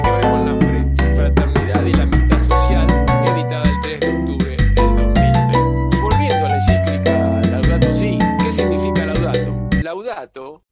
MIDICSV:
0, 0, Header, 1, 4, 480
1, 0, Start_track
1, 0, Key_signature, 2, "minor"
1, 0, Tempo, 379747
1, 1250, Time_signature, 4, 2, 24, 8
1, 12412, End_track
2, 0, Start_track
2, 0, Title_t, "Grand piano"
2, 0, Program_c, 0, 0
2, 53, Note_on_c, 0, 83, 111
2, 55, Note_on_c, 0, 74, 95
2, 56, Note_on_c, 0, 71, 90
2, 58, Note_on_c, 0, 78, 84
2, 276, Note_off_c, 0, 78, 0
2, 278, Note_on_c, 0, 54, 66
2, 285, Note_off_c, 0, 83, 0
2, 286, Note_off_c, 0, 74, 0
2, 287, Note_off_c, 0, 71, 0
2, 289, Note_on_c, 0, 57, 55
2, 291, Note_on_c, 0, 81, 101
2, 295, Note_on_c, 0, 60, 70
2, 295, Note_on_c, 0, 75, 82
2, 295, Note_on_c, 0, 78, 67
2, 297, Note_on_c, 0, 69, 75
2, 960, Note_off_c, 0, 81, 0
2, 962, Note_off_c, 0, 75, 0
2, 962, Note_off_c, 0, 78, 0
2, 963, Note_off_c, 0, 69, 0
2, 967, Note_off_c, 0, 54, 0
2, 973, Note_off_c, 0, 57, 0
2, 976, Note_off_c, 0, 60, 0
2, 1245, Note_on_c, 0, 52, 56
2, 1251, Note_on_c, 0, 55, 54
2, 1258, Note_on_c, 0, 59, 68
2, 1566, Note_off_c, 0, 52, 0
2, 1569, Note_off_c, 0, 55, 0
2, 1573, Note_off_c, 0, 59, 0
2, 2201, Note_on_c, 0, 52, 57
2, 2213, Note_on_c, 0, 58, 56
2, 2220, Note_on_c, 0, 61, 68
2, 2524, Note_off_c, 0, 52, 0
2, 2530, Note_off_c, 0, 58, 0
2, 2534, Note_off_c, 0, 61, 0
2, 3169, Note_on_c, 0, 85, 98
2, 3176, Note_on_c, 0, 73, 84
2, 3176, Note_on_c, 0, 81, 80
2, 3178, Note_on_c, 0, 78, 73
2, 3395, Note_on_c, 0, 50, 59
2, 3404, Note_on_c, 0, 57, 47
2, 3411, Note_on_c, 0, 61, 66
2, 3615, Note_off_c, 0, 85, 0
2, 3618, Note_off_c, 0, 73, 0
2, 3618, Note_off_c, 0, 81, 0
2, 3619, Note_off_c, 0, 78, 0
2, 3649, Note_on_c, 0, 83, 77
2, 3650, Note_on_c, 0, 74, 59
2, 3653, Note_on_c, 0, 71, 58
2, 3654, Note_on_c, 0, 78, 62
2, 3874, Note_off_c, 0, 78, 0
2, 3881, Note_off_c, 0, 83, 0
2, 3882, Note_off_c, 0, 74, 0
2, 3883, Note_off_c, 0, 71, 0
2, 3887, Note_on_c, 0, 85, 97
2, 3891, Note_on_c, 0, 81, 84
2, 3893, Note_on_c, 0, 73, 92
2, 3893, Note_on_c, 0, 78, 75
2, 4084, Note_off_c, 0, 50, 0
2, 4089, Note_off_c, 0, 57, 0
2, 4093, Note_off_c, 0, 61, 0
2, 4116, Note_off_c, 0, 78, 0
2, 4120, Note_off_c, 0, 85, 0
2, 4122, Note_off_c, 0, 81, 0
2, 4123, Note_off_c, 0, 73, 0
2, 4128, Note_on_c, 0, 83, 87
2, 4134, Note_on_c, 0, 74, 67
2, 4135, Note_on_c, 0, 71, 68
2, 4135, Note_on_c, 0, 78, 66
2, 4797, Note_off_c, 0, 83, 0
2, 4800, Note_off_c, 0, 74, 0
2, 4800, Note_off_c, 0, 78, 0
2, 4801, Note_off_c, 0, 71, 0
2, 5077, Note_on_c, 0, 53, 61
2, 5086, Note_on_c, 0, 60, 55
2, 5091, Note_on_c, 0, 64, 66
2, 5401, Note_off_c, 0, 53, 0
2, 5405, Note_off_c, 0, 60, 0
2, 5408, Note_off_c, 0, 64, 0
2, 6036, Note_on_c, 0, 57, 61
2, 6044, Note_on_c, 0, 59, 52
2, 6047, Note_on_c, 0, 83, 96
2, 6050, Note_on_c, 0, 65, 71
2, 6280, Note_off_c, 0, 83, 0
2, 6287, Note_on_c, 0, 74, 73
2, 6520, Note_off_c, 0, 74, 0
2, 6525, Note_on_c, 0, 77, 104
2, 6759, Note_off_c, 0, 77, 0
2, 6762, Note_on_c, 0, 81, 93
2, 6953, Note_off_c, 0, 57, 0
2, 6957, Note_off_c, 0, 59, 0
2, 6960, Note_off_c, 0, 65, 0
2, 6997, Note_off_c, 0, 81, 0
2, 7000, Note_on_c, 0, 59, 61
2, 7008, Note_on_c, 0, 62, 50
2, 7013, Note_on_c, 0, 83, 103
2, 7018, Note_on_c, 0, 64, 63
2, 7680, Note_off_c, 0, 83, 0
2, 7687, Note_off_c, 0, 59, 0
2, 7691, Note_off_c, 0, 62, 0
2, 7696, Note_off_c, 0, 64, 0
2, 7729, Note_on_c, 0, 81, 109
2, 7961, Note_off_c, 0, 81, 0
2, 7976, Note_on_c, 0, 79, 109
2, 8204, Note_off_c, 0, 79, 0
2, 8208, Note_on_c, 0, 78, 101
2, 8440, Note_off_c, 0, 78, 0
2, 8451, Note_on_c, 0, 76, 92
2, 8682, Note_off_c, 0, 76, 0
2, 8686, Note_on_c, 0, 74, 68
2, 8917, Note_on_c, 0, 57, 54
2, 8919, Note_off_c, 0, 74, 0
2, 8926, Note_on_c, 0, 60, 54
2, 8928, Note_on_c, 0, 76, 96
2, 8934, Note_on_c, 0, 64, 66
2, 9834, Note_off_c, 0, 57, 0
2, 9837, Note_off_c, 0, 76, 0
2, 9839, Note_off_c, 0, 60, 0
2, 9843, Note_off_c, 0, 64, 0
2, 9878, Note_on_c, 0, 57, 61
2, 9884, Note_on_c, 0, 61, 58
2, 9893, Note_on_c, 0, 63, 67
2, 10366, Note_on_c, 0, 81, 89
2, 10600, Note_off_c, 0, 81, 0
2, 10601, Note_on_c, 0, 83, 78
2, 10795, Note_off_c, 0, 57, 0
2, 10798, Note_off_c, 0, 61, 0
2, 10802, Note_off_c, 0, 63, 0
2, 10841, Note_on_c, 0, 55, 62
2, 10849, Note_on_c, 0, 62, 54
2, 10856, Note_on_c, 0, 66, 68
2, 11274, Note_off_c, 0, 83, 0
2, 12412, Note_off_c, 0, 55, 0
2, 12412, Note_off_c, 0, 62, 0
2, 12412, Note_off_c, 0, 66, 0
2, 12412, End_track
3, 0, Start_track
3, 0, Title_t, "Upright bass"
3, 0, Program_c, 1, 32
3, 47, Note_on_c, 1, 32, 84
3, 717, Note_off_c, 1, 32, 0
3, 766, Note_on_c, 1, 37, 97
3, 1892, Note_off_c, 1, 37, 0
3, 1969, Note_on_c, 1, 42, 91
3, 2415, Note_off_c, 1, 42, 0
3, 2447, Note_on_c, 1, 37, 75
3, 2671, Note_off_c, 1, 37, 0
3, 2683, Note_on_c, 1, 35, 100
3, 3810, Note_off_c, 1, 35, 0
3, 3885, Note_on_c, 1, 47, 91
3, 4555, Note_off_c, 1, 47, 0
3, 4600, Note_on_c, 1, 38, 86
3, 5729, Note_off_c, 1, 38, 0
3, 5802, Note_on_c, 1, 31, 80
3, 6474, Note_off_c, 1, 31, 0
3, 6516, Note_on_c, 1, 36, 93
3, 7647, Note_off_c, 1, 36, 0
3, 7719, Note_on_c, 1, 43, 91
3, 8392, Note_off_c, 1, 43, 0
3, 8436, Note_on_c, 1, 42, 101
3, 9567, Note_off_c, 1, 42, 0
3, 9642, Note_on_c, 1, 35, 99
3, 10314, Note_off_c, 1, 35, 0
3, 10359, Note_on_c, 1, 40, 84
3, 11489, Note_off_c, 1, 40, 0
3, 11559, Note_on_c, 1, 35, 82
3, 12233, Note_off_c, 1, 35, 0
3, 12286, Note_on_c, 1, 37, 88
3, 12412, Note_off_c, 1, 37, 0
3, 12412, End_track
4, 0, Start_track
4, 0, Title_t, "Drums"
4, 54, Note_on_c, 9, 63, 36
4, 181, Note_off_c, 9, 63, 0
4, 285, Note_on_c, 9, 60, 65
4, 296, Note_on_c, 9, 63, 38
4, 411, Note_off_c, 9, 60, 0
4, 422, Note_off_c, 9, 63, 0
4, 526, Note_on_c, 9, 60, 34
4, 534, Note_on_c, 9, 63, 35
4, 652, Note_off_c, 9, 60, 0
4, 661, Note_off_c, 9, 63, 0
4, 772, Note_on_c, 9, 60, 35
4, 772, Note_on_c, 9, 61, 80
4, 775, Note_on_c, 9, 63, 85
4, 779, Note_on_c, 9, 75, 70
4, 898, Note_off_c, 9, 60, 0
4, 898, Note_off_c, 9, 61, 0
4, 901, Note_off_c, 9, 63, 0
4, 905, Note_off_c, 9, 75, 0
4, 1012, Note_on_c, 9, 60, 40
4, 1138, Note_off_c, 9, 60, 0
4, 1250, Note_on_c, 9, 60, 69
4, 1255, Note_on_c, 9, 75, 76
4, 1256, Note_on_c, 9, 63, 36
4, 1376, Note_off_c, 9, 60, 0
4, 1381, Note_off_c, 9, 75, 0
4, 1383, Note_off_c, 9, 63, 0
4, 1492, Note_on_c, 9, 60, 39
4, 1495, Note_on_c, 9, 63, 36
4, 1619, Note_off_c, 9, 60, 0
4, 1621, Note_off_c, 9, 63, 0
4, 1732, Note_on_c, 9, 60, 114
4, 1736, Note_on_c, 9, 63, 107
4, 1858, Note_off_c, 9, 60, 0
4, 1862, Note_off_c, 9, 63, 0
4, 1966, Note_on_c, 9, 60, 124
4, 1970, Note_on_c, 9, 75, 67
4, 1979, Note_on_c, 9, 63, 37
4, 1979, Note_on_c, 9, 64, 89
4, 2093, Note_off_c, 9, 60, 0
4, 2096, Note_off_c, 9, 75, 0
4, 2105, Note_off_c, 9, 63, 0
4, 2105, Note_off_c, 9, 64, 0
4, 2208, Note_on_c, 9, 61, 103
4, 2215, Note_on_c, 9, 63, 36
4, 2334, Note_off_c, 9, 61, 0
4, 2342, Note_off_c, 9, 63, 0
4, 2446, Note_on_c, 9, 61, 85
4, 2456, Note_on_c, 9, 63, 77
4, 2573, Note_off_c, 9, 61, 0
4, 2582, Note_off_c, 9, 63, 0
4, 2685, Note_on_c, 9, 61, 76
4, 2693, Note_on_c, 9, 75, 69
4, 2698, Note_on_c, 9, 64, 96
4, 2811, Note_off_c, 9, 61, 0
4, 2819, Note_off_c, 9, 75, 0
4, 2824, Note_off_c, 9, 64, 0
4, 2929, Note_on_c, 9, 61, 112
4, 2937, Note_on_c, 9, 64, 83
4, 3055, Note_off_c, 9, 61, 0
4, 3063, Note_off_c, 9, 64, 0
4, 3172, Note_on_c, 9, 56, 87
4, 3177, Note_on_c, 9, 63, 34
4, 3298, Note_off_c, 9, 56, 0
4, 3303, Note_off_c, 9, 63, 0
4, 3416, Note_on_c, 9, 63, 37
4, 3542, Note_off_c, 9, 63, 0
4, 3648, Note_on_c, 9, 63, 104
4, 3650, Note_on_c, 9, 75, 69
4, 3651, Note_on_c, 9, 56, 63
4, 3775, Note_off_c, 9, 63, 0
4, 3776, Note_off_c, 9, 75, 0
4, 3778, Note_off_c, 9, 56, 0
4, 3890, Note_on_c, 9, 56, 72
4, 3893, Note_on_c, 9, 63, 37
4, 4016, Note_off_c, 9, 56, 0
4, 4020, Note_off_c, 9, 63, 0
4, 4129, Note_on_c, 9, 56, 98
4, 4132, Note_on_c, 9, 63, 32
4, 4255, Note_off_c, 9, 56, 0
4, 4259, Note_off_c, 9, 63, 0
4, 4367, Note_on_c, 9, 63, 34
4, 4493, Note_off_c, 9, 63, 0
4, 4607, Note_on_c, 9, 63, 88
4, 4608, Note_on_c, 9, 75, 64
4, 4609, Note_on_c, 9, 56, 73
4, 4734, Note_off_c, 9, 63, 0
4, 4735, Note_off_c, 9, 75, 0
4, 4736, Note_off_c, 9, 56, 0
4, 4847, Note_on_c, 9, 56, 76
4, 4974, Note_off_c, 9, 56, 0
4, 5078, Note_on_c, 9, 56, 95
4, 5086, Note_on_c, 9, 63, 36
4, 5086, Note_on_c, 9, 75, 77
4, 5204, Note_off_c, 9, 56, 0
4, 5212, Note_off_c, 9, 63, 0
4, 5212, Note_off_c, 9, 75, 0
4, 5325, Note_on_c, 9, 63, 32
4, 5452, Note_off_c, 9, 63, 0
4, 5560, Note_on_c, 9, 63, 96
4, 5561, Note_on_c, 9, 56, 68
4, 5686, Note_off_c, 9, 63, 0
4, 5688, Note_off_c, 9, 56, 0
4, 5796, Note_on_c, 9, 56, 77
4, 5801, Note_on_c, 9, 63, 35
4, 5801, Note_on_c, 9, 64, 77
4, 5806, Note_on_c, 9, 75, 70
4, 5923, Note_off_c, 9, 56, 0
4, 5927, Note_off_c, 9, 63, 0
4, 5927, Note_off_c, 9, 64, 0
4, 5932, Note_off_c, 9, 75, 0
4, 6031, Note_on_c, 9, 56, 92
4, 6042, Note_on_c, 9, 63, 37
4, 6157, Note_off_c, 9, 56, 0
4, 6169, Note_off_c, 9, 63, 0
4, 6280, Note_on_c, 9, 63, 36
4, 6407, Note_off_c, 9, 63, 0
4, 6516, Note_on_c, 9, 56, 61
4, 6519, Note_on_c, 9, 63, 85
4, 6524, Note_on_c, 9, 75, 69
4, 6642, Note_off_c, 9, 56, 0
4, 6646, Note_off_c, 9, 63, 0
4, 6651, Note_off_c, 9, 75, 0
4, 6752, Note_on_c, 9, 56, 73
4, 6764, Note_on_c, 9, 63, 69
4, 6878, Note_off_c, 9, 56, 0
4, 6891, Note_off_c, 9, 63, 0
4, 6995, Note_on_c, 9, 56, 92
4, 7007, Note_on_c, 9, 63, 36
4, 7122, Note_off_c, 9, 56, 0
4, 7133, Note_off_c, 9, 63, 0
4, 7247, Note_on_c, 9, 63, 33
4, 7373, Note_off_c, 9, 63, 0
4, 7482, Note_on_c, 9, 56, 68
4, 7486, Note_on_c, 9, 75, 62
4, 7491, Note_on_c, 9, 63, 101
4, 7609, Note_off_c, 9, 56, 0
4, 7613, Note_off_c, 9, 75, 0
4, 7618, Note_off_c, 9, 63, 0
4, 7723, Note_on_c, 9, 56, 80
4, 7732, Note_on_c, 9, 63, 36
4, 7849, Note_off_c, 9, 56, 0
4, 7858, Note_off_c, 9, 63, 0
4, 7963, Note_on_c, 9, 56, 101
4, 7971, Note_on_c, 9, 63, 36
4, 8090, Note_off_c, 9, 56, 0
4, 8097, Note_off_c, 9, 63, 0
4, 8211, Note_on_c, 9, 63, 33
4, 8337, Note_off_c, 9, 63, 0
4, 8440, Note_on_c, 9, 56, 64
4, 8445, Note_on_c, 9, 63, 85
4, 8449, Note_on_c, 9, 75, 70
4, 8567, Note_off_c, 9, 56, 0
4, 8572, Note_off_c, 9, 63, 0
4, 8575, Note_off_c, 9, 75, 0
4, 8685, Note_on_c, 9, 56, 75
4, 8812, Note_off_c, 9, 56, 0
4, 8922, Note_on_c, 9, 56, 98
4, 8926, Note_on_c, 9, 63, 35
4, 8926, Note_on_c, 9, 75, 69
4, 9048, Note_off_c, 9, 56, 0
4, 9052, Note_off_c, 9, 63, 0
4, 9053, Note_off_c, 9, 75, 0
4, 9166, Note_on_c, 9, 63, 35
4, 9292, Note_off_c, 9, 63, 0
4, 9398, Note_on_c, 9, 56, 71
4, 9403, Note_on_c, 9, 63, 99
4, 9524, Note_off_c, 9, 56, 0
4, 9530, Note_off_c, 9, 63, 0
4, 9646, Note_on_c, 9, 63, 34
4, 9646, Note_on_c, 9, 64, 86
4, 9648, Note_on_c, 9, 56, 85
4, 9651, Note_on_c, 9, 75, 63
4, 9772, Note_off_c, 9, 63, 0
4, 9772, Note_off_c, 9, 64, 0
4, 9775, Note_off_c, 9, 56, 0
4, 9778, Note_off_c, 9, 75, 0
4, 9885, Note_on_c, 9, 56, 112
4, 9888, Note_on_c, 9, 63, 38
4, 9888, Note_on_c, 9, 64, 80
4, 10011, Note_off_c, 9, 56, 0
4, 10015, Note_off_c, 9, 63, 0
4, 10015, Note_off_c, 9, 64, 0
4, 10129, Note_on_c, 9, 63, 33
4, 10255, Note_off_c, 9, 63, 0
4, 10368, Note_on_c, 9, 75, 72
4, 10369, Note_on_c, 9, 63, 86
4, 10371, Note_on_c, 9, 56, 68
4, 10495, Note_off_c, 9, 63, 0
4, 10495, Note_off_c, 9, 75, 0
4, 10497, Note_off_c, 9, 56, 0
4, 10603, Note_on_c, 9, 63, 77
4, 10614, Note_on_c, 9, 56, 84
4, 10729, Note_off_c, 9, 63, 0
4, 10740, Note_off_c, 9, 56, 0
4, 10850, Note_on_c, 9, 63, 32
4, 10852, Note_on_c, 9, 56, 94
4, 10976, Note_off_c, 9, 63, 0
4, 10978, Note_off_c, 9, 56, 0
4, 11083, Note_on_c, 9, 63, 34
4, 11209, Note_off_c, 9, 63, 0
4, 11320, Note_on_c, 9, 63, 93
4, 11326, Note_on_c, 9, 56, 70
4, 11327, Note_on_c, 9, 75, 74
4, 11447, Note_off_c, 9, 63, 0
4, 11452, Note_off_c, 9, 56, 0
4, 11453, Note_off_c, 9, 75, 0
4, 11563, Note_on_c, 9, 63, 38
4, 11568, Note_on_c, 9, 56, 74
4, 11690, Note_off_c, 9, 63, 0
4, 11695, Note_off_c, 9, 56, 0
4, 11803, Note_on_c, 9, 63, 33
4, 11809, Note_on_c, 9, 56, 103
4, 11930, Note_off_c, 9, 63, 0
4, 11935, Note_off_c, 9, 56, 0
4, 12045, Note_on_c, 9, 63, 35
4, 12171, Note_off_c, 9, 63, 0
4, 12283, Note_on_c, 9, 56, 63
4, 12285, Note_on_c, 9, 63, 76
4, 12286, Note_on_c, 9, 75, 75
4, 12409, Note_off_c, 9, 56, 0
4, 12411, Note_off_c, 9, 63, 0
4, 12412, Note_off_c, 9, 75, 0
4, 12412, End_track
0, 0, End_of_file